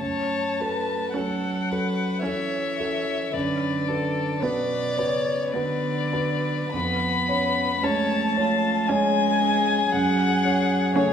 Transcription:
Already playing: A3 A5
0.00 F#2 C#5
0.60 F#4 A4 B4
1.13 F#3 C#4 F#4 A4 F#5
1.71 F#4 A4 B4
2.23 E3 C#4 F#4 A4 C#5 E5
2.80 F#4 A4
3.31 F#2 D3 B4 D5
3.88 F#4 A4 B4
4.40 B2 B3 F#4 B4 D5
4.44 B4
4.97 C#3 F#4 B4 C#5
5.52 D3 B3 F#4 B4 D5
6.13 F#4 B4
6.72 F2 B3 B5
7.29 C#4 C#5
7.82 G#3 A3 C#4 C#5 A5
8.37 C#4 F4 C#5
8.87 G#3 C#4 C#5 G#5
8.91 G#4
9.41 C#4 C#5
9.92 F#2 F#3 F#5
10.45 C#4 C#5
10.93 C#3 A3 C#4 C#5
10.98 C#4 C#5

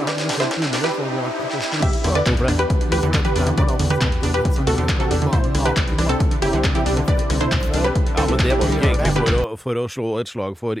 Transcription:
Already playing: C3 C4 D4 E4 G4, riser
0.07 D3 B4 D5, kick, snare, closed hi-hat
0.18 snare, closed hi-hat
0.29 C2 D3, snare, open hi-hat
0.40 D3 E4 C5, snare, closed hi-hat
0.51 C2, kick, snare, closed hi-hat
0.62 snare, closed hi-hat
0.73 C2 D4, snare, open hi-hat
0.84 G4 B4, snare, closed hi-hat
0.95 swell
1.50 snare
1.61 snare
1.72 snare
1.82 D3 E3 B3 D4 F#4 G4 E5, kick, closed hi-hat, crash
1.93 closed hi-hat
2.04 E2 D3, cross-stick, open hi-hat
2.15 D3 B4 D5, closed hi-hat
2.26 E2, kick, clap, closed hi-hat
2.37 closed hi-hat
2.48 E2 D4, cross-stick, open hi-hat
2.59 G4 B4, closed hi-hat
2.70 kick, closed hi-hat
2.81 D3, closed hi-hat
2.92 D2 G4 B4, open hi-hat
3.03 E2 D3, closed hi-hat
3.14 D3, kick, clap, closed hi-hat
3.25 E3 G4 B4, closed hi-hat
3.36 E2 D4, open hi-hat
3.47 D3, closed hi-hat
3.58 D3 B4 D5, kick, closed hi-hat
3.69 closed hi-hat
3.79 E2 D3, open hi-hat
3.90 D3 G4 B4
4.01 E2, kick, clap, closed hi-hat
4.12 closed hi-hat
4.23 E2 D4, open hi-hat
4.34 G4 B4, closed hi-hat
4.45 kick, closed hi-hat
4.56 D3, closed hi-hat
4.67 D2 F#4 A4, open hi-hat
4.78 E2 D3, closed hi-hat
4.89 D3, kick, clap, closed hi-hat
5.00 E3 F#4 A4, closed hi-hat
5.11 E2 D4, open hi-hat
5.22 D3, closed hi-hat
5.33 C3 D3 C4 E4 C5, kick, closed hi-hat
5.44 closed hi-hat
5.55 C2 D3, cross-stick, open hi-hat
5.65 D3 G4 B4, closed hi-hat
5.76 C2, kick, clap, closed hi-hat
5.88 closed hi-hat
5.98 C2 D4, cross-stick, open hi-hat
6.09 C4 A4, closed hi-hat
6.20 kick, closed hi-hat
6.31 D3, closed hi-hat
6.42 G1 E4 G4, open hi-hat
6.53 C2 D3, closed hi-hat
6.64 D3, kick, clap, closed hi-hat
6.75 E3 E4 G4, closed hi-hat
6.86 C2 D4, open hi-hat
6.97 D3, closed hi-hat
7.08 D3 A4 B4 D5, kick, closed hi-hat
7.19 closed hi-hat
7.30 C2 D3, cross-stick, open hi-hat
7.41 D3 E4 C5, closed hi-hat
7.52 C2, kick, clap, closed hi-hat
7.63 closed hi-hat
7.74 C2 D4, open hi-hat
7.84 G4 B4, closed hi-hat
7.95 kick, closed hi-hat
8.06 D3, closed hi-hat
8.17 C2 D3 C4 A4, open hi-hat
8.28 C2 E3, closed hi-hat
8.39 E3, kick, clap, closed hi-hat
8.50 D4 E4 G4, closed hi-hat
8.61 C2 E3, open hi-hat
8.72 G3, closed hi-hat
8.83 D3 A3 B3 G4 B4 D5, kick, closed hi-hat
8.94 closed hi-hat
9.05 G1 D3, cross-stick, open hi-hat
9.16 D3 G4 B4, closed hi-hat
9.27 G1, kick, clap, closed hi-hat
9.38 closed hi-hat

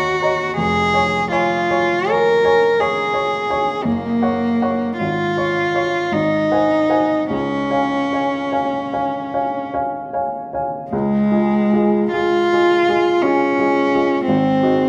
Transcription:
Already playing: D#2 F#4 C#5 D#5 A#5
0.22 C#5 D#5 A#5
0.57 F1 G#4
0.94 C#5 G#5 C#6
1.32 F4 C#5 G#5 C#6
1.71 C#5 G#5 C#6
2.08 A#4 C#5 G#5 C#6
2.45 C#5 G#5 C#6
2.80 G#4 C#5 G#5 C#6
3.14 C#5 G#5 C#6
3.50 C#5 G#5 C#6
3.85 F#1 A#3
4.22 C#5 F#5 C#6
4.62 C#5 F#5 C#6
4.98 G#1 F4
5.37 C#5 F5 C#6
5.75 C#5 F5 C#6
6.12 G#1 D#4
6.52 C5 F#5 G#5
6.89 C5 F#5 G#5
7.30 C#2 C#4
7.70 C#5 F5 G#5
8.13 C#5 F5 G#5
8.52 C#5 F5 G#5
8.93 C#5 F5 G#5
9.34 C#5 F5 G#5
9.74 C#5 F5 G#5
10.13 C#5 F5 G#5
10.53 C#5 F5 G#5
10.91 C#2 G#3
11.32 G#3 F4 G#4
11.73 G#3 F4 G#4
12.12 G#3 F4 G#4
12.53 G#3 F4 G#4
12.88 G#3 F4 G#4
13.22 G#3 C#4 F4 G#4
13.58 G#3 F4 G#4
13.95 G#3 F4 G#4
14.25 G#1 C4
14.63 G#3 D#4 F#4

